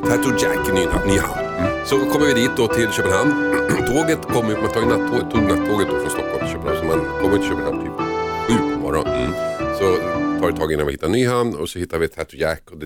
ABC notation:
X:1
M:5/4
L:1/16
Q:1/4=113
K:G
V:1 name="Accordion"
B8 f2 e2 d2 c2 B3 z | B8 f2 e2 d2 c2 B3 z | d2 c2 B2 d2 e2 d2 B6 z2 | A6 z2 e4 d6 z2 |]
V:2 name="Marimba"
D4 F2 E2 E2 G2 E2 D4 E2 | E4 D4 F4 E2 E2 D4 | D4 F2 E2 E2 G2 E2 D4 E2 | E4 D4 F4 E2 E2 D4 |]
V:3 name="Harmonium" clef=bass
[A,,G,B,]16- [A,,G,B,]4- | [A,,G,B,]16- [A,,G,B,]4- | [A,,G,B,]16- [A,,G,B,]4- | [A,,G,B,]16- [A,,G,B,]4 |]
V:4 name="Upright bass" clef=bass
E,,4 D,,4 E,,4 D,,4 E,,4 | E,,4 D,,4 E,,4 D,,4 E,,4 | E,,4 D,,4 E,,4 D,,4 E,,4 | E,,4 D,,4 E,,4 D,,4 E,,4 |]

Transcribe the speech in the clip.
Tattoo Jack i Nyhamn. Så kommer vi dit då till Köpenhamn. Tåget kommer, man tog nattåget då från Stockholm till Köpenhamn. Så man kommer till Köpenhamn typ sju på morgonen. Så tar det tag innan vi hittar Nyhamn och så hittar vi Tattoo Jack och det